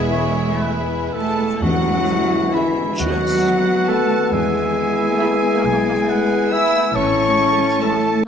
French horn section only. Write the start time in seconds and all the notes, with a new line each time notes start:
Already playing: G#3 E4
1.63 G#3 E4
3.00 B3 F#4
4.34 E4
6.95 A3